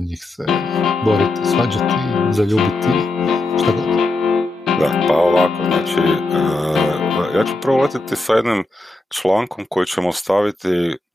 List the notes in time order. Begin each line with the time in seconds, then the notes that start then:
0.48 F3 G3 C4 F4
0.83 F3 G3 C4 F4
1.19 F3 G3 C4 F4
1.53 F3 G3 C4 F4
1.88 F3 G3 C4 F4
2.57 F3 A3 C4 F4
2.92 F3 A3 C4 F4
3.27 F3 A3 C4 F4
3.63 F3 A3 C4 F4
3.97 F3 A3 C4 F4
4.67 F3 G3 C4 F4
5.01 F3 G3 C4 F4
5.36 F3 G3 C4 F4
5.71 F3 G3 C4 F4
6.06 F3 G3 C4 F4
6.75 F3 A3 C4 F4
7.10 F3 A3 C4 F4
7.45 F3 A3 C4 F4
7.78 F3 A3 C4 F4
8.15 F3 A3 C4 F4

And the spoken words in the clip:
njih se boriti, svađati, zaljubiti, šta god. Da, pa ovako, znači, e, ja ću prvo letiti sa jednim člankom koji ćemo staviti,